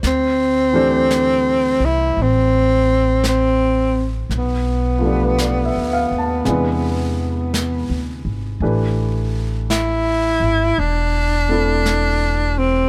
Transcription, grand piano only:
Already playing: C5
0.73 E3 A3 D4 G4 C5
4.99 F3 A3
5.05 D4 G4
5.11 B4
5.40 D5
5.65 E5
5.93 F5
6.18 A5
6.45 C3 G#3 D4 E4
6.50 B4
8.62 E3 A3 D4 G4 B4
11.49 A3 C4 E4 A4

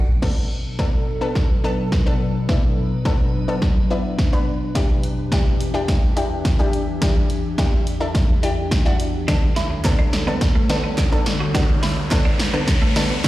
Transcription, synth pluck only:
0.22 B3 D4 A4
0.79 B3 D4 A4
1.21 B3 D4 A4
1.64 B3 D4 A4
2.06 B3 D4 A4
2.49 B3 D4 E4
3.05 B3 D4 A4
3.48 B3 D4 A4
3.90 B3 D4 E4
4.33 B3 D4 B4
4.75 D4 E4 G4
5.32 D4 E4 G4
5.74 D4 E4 G4
6.16 D4 E4 G4
6.59 D4 E4 G4
7.02 D4 E4 G4
7.58 D4 E4 G4
8.01 D4 E4 A4
8.43 D4 E4 G4
8.86 D4 E4 F#4
9.28 D3 B3 D4 A4
9.85 D3 B3 D4 A4
10.27 D3 B3 D4 A4
10.69 D3 B3 D4 A4
11.12 D3 B3 D4 A4
11.54 D3 B3 D4 F#4
12.11 D3 B3 D4 A4
12.53 D3 B3 D4 A4
12.96 D3 B3 D4 A4

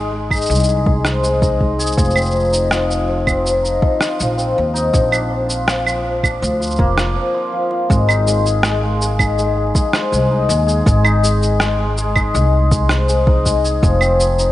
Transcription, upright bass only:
Already playing: G#1
0.50 C2
1.98 F1
4.21 A#1
4.58 D#2
4.94 A#1
6.42 D2
6.79 F1
7.90 G#1
10.12 C2
10.49 D#2
10.86 G#1
12.35 C2
13.83 F1

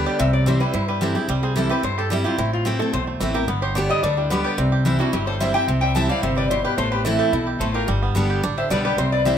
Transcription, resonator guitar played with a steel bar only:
0.06 D5
0.20 E5
0.33 D5
0.48 C5
0.61 B4
0.75 C5
0.88 B4
1.02 A4
1.16 G#4
1.29 G4
1.43 G#4
1.56 A4
1.71 B4
1.84 C5
1.99 A4
2.11 G4
2.26 F4
2.38 E4
2.53 F4
2.66 G4
2.79 A4
2.94 C5
3.35 A#4
3.48 B4
3.62 C5
3.76 D5
3.90 D#5
4.03 D5
4.17 G4
4.30 B4
4.44 D5
4.86 E4
5.00 F#4
5.14 G4
5.27 C5
5.41 E5
5.54 G5
5.68 E5
5.81 G5
5.95 A5
6.10 F5
6.23 E5
6.37 D5
6.50 C5
6.65 B4
6.78 C5
6.92 B4
7.05 A4
7.19 A4
7.60 C5
7.74 A#4
8.58 E5
8.71 D5
8.85 B4
8.98 C5
9.12 D5
9.25 E5

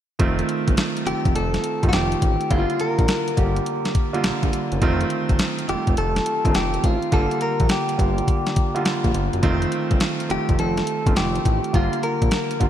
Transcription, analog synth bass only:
0.20 F1
0.68 G1
1.06 F1
1.25 F1
1.35 F1
1.83 G1
1.93 F1
2.22 A1
2.51 G1
2.99 A#1
3.37 G1
4.25 A#1
4.43 A#1
4.72 F#1
4.82 F1
5.30 G1
5.69 F1
5.87 F1
5.98 F1
6.45 G1
6.55 F1
6.84 A1
7.12 G1
7.60 A#1
7.99 G1
9.04 A#1
9.15 G1
9.34 F#1
9.43 F1
9.91 G1
10.30 F1
10.49 F1
10.59 F1
11.06 G1
11.17 F1
11.45 A1
11.74 G1
12.22 A#1
12.61 G1

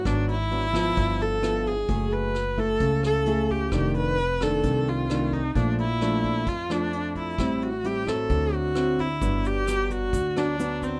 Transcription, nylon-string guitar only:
0.05 G#2 F#3 B3 D4
0.51 F#3 B3 D4
0.73 F3 B3 E4
0.96 G2
1.42 F3 B3 E4
1.89 F#3 A3 E4 G#4
2.58 A3 E4
2.81 C#3
3.27 A3 E4 G#4
3.73 F2 D#3 A3 D4
4.42 D#3 A3 D4
4.64 C3
5.10 D#3 A3 D4
5.56 A#2 F3 A3 D4
6.01 F3 A3 D4
6.48 F2
6.70 F3 A3 D4
7.39 A2 G3 C4 E4
7.84 G3 C4 E4
8.07 F#3 C4 E4
8.30 D3
8.76 F#3 C4 E4
9.22 G2 F#3 B3 D4
9.68 F#3 B3 D4
10.14 D3
10.37 F#3 B3 D4
10.59 F#3 B3 D4

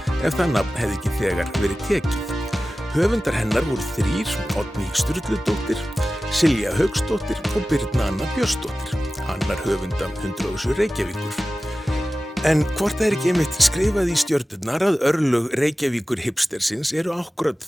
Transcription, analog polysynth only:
0.07 C4 D#4 G4
0.32 C4 D#4 G4
0.56 C4 D#4 A#4
0.81 C4 D#4 G4
1.05 C4 D#4 G4
1.30 C4 D#4 G4
1.55 C4 D#4 G4
1.79 C4 D#4 G4
2.04 D4 F4 A#4
2.28 D4 F4 A#4
2.53 D4 F4 A#4
2.77 D4 F4 A#4
3.02 D4 F4 A#4
3.27 D4 F4 C5
3.51 D4 F4 A#4
3.76 D4 F4 A#4
4.01 D4 F4 A#4
4.25 D4 F4 C5
4.50 D4 F4 A#4
4.74 D4 F4 A#4
4.99 D4 F4 A#4
5.24 D4 F4 A#4
5.48 D4 F4 A#4
5.73 D4 F4 A#4
5.97 D#4 G#4 C5
6.22 D#4 G#4 C5
6.47 D#4 G#4 D#5
6.71 D#4 G#4 C5
6.96 D#4 G#4 C5
7.20 D#4 G#4 D5
7.45 D#4 G#4 C5
7.70 D#4 G#4 C5
7.94 D#4 G4 C5
8.19 D#4 G4 C5
8.43 D#4 G4 A#4
8.68 D#4 G4 C5
8.93 D#4 G4 C5
9.17 D#4 G4 C5
9.42 D#4 G4 C5
9.66 D#4 G4 C5
9.91 D#4 G#4 C5
10.16 D#4 G#4 C5
10.40 D#4 G#4 A#4
10.65 D#4 G#4 C5
10.89 D#4 G#4 D5
11.14 D#4 G#4 C5
11.39 D#4 G#4 C5
11.63 D#4 G#4 C5
11.88 D#4 G4 C5
12.12 D#4 G4 C5
12.37 D#4 G4 C5
12.61 D#4 G4 C5
12.86 D#4 G4 D#5
13.10 D#4 G4 C5
13.35 D#4 G4 C5
13.59 D4 F4 A#4
14.09 D4 F4 A#4

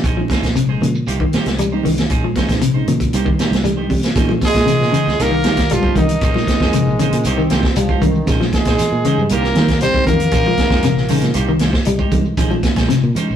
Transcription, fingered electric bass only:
0.04 A#1
0.43 A#1
0.81 A#2
1.07 C2
1.33 muted fingered electric bass stroke
1.46 C2
1.85 C2
2.10 A#1
2.49 A#1
2.88 A#2
3.14 C2
3.39 muted fingered electric bass stroke
3.51 C2
3.90 C3
4.16 A#2
4.55 A#2
4.81 A#2
5.07 C#2
5.20 C2
5.45 D#2
5.71 C2
5.95 C2
6.22 A#1
6.60 F2
6.87 A#1
7.13 A#2
7.25 C2
7.51 C2
7.77 C2
8.02 C2
8.27 A#1
8.66 A#1
8.92 A#2
9.18 G2
9.31 C2
9.55 D#2
9.81 C2
9.94 muted fingered electric bass stroke
10.07 F2
10.32 A#1
10.70 F2
10.95 A#1
11.22 A#2
11.35 C2
11.61 C2
11.87 C2
12.11 C2
12.37 A#1
12.77 A#1
13.03 A#2
13.30 A#1

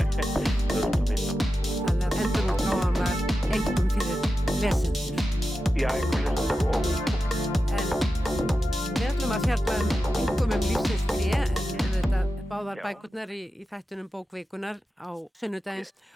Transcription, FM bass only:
0.36 G1
0.70 G1
0.83 A#1
0.93 G1
2.11 G1
2.35 G2
2.48 G2
2.59 F1
2.72 G1
2.96 G1
3.43 F1
3.66 G1
4.48 G1
4.71 D2
5.89 D2
6.13 D2
6.26 D2
6.37 C2
6.50 D2
6.73 D2
7.92 D2
8.26 D2
8.39 F1
8.49 D2
9.67 D2
9.91 D2
10.04 D2
10.15 C2
10.28 D2
10.51 D2
10.75 D2
11.09 D2
11.33 D2
11.80 F1
12.04 G1

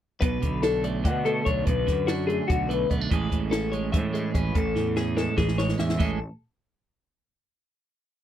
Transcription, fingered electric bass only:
0.22 B1
0.43 B1
1.05 B2
1.46 B1
1.67 B1
1.88 F#2
2.50 B1
2.91 B1
3.11 A1
3.32 A1
3.94 A2
4.34 A1
4.55 A1
4.75 E2
5.38 A1
5.79 E2
6.00 A1

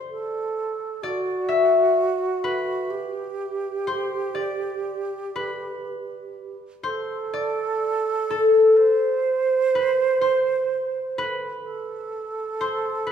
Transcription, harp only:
Already playing: C5 D5
1.03 D5
1.49 E5
2.44 B4
3.87 C5
4.35 D5
5.36 B4
6.83 C5
7.34 D5
8.31 A4
9.75 B4
10.21 C5
11.18 B4
12.61 C5
13.07 B4

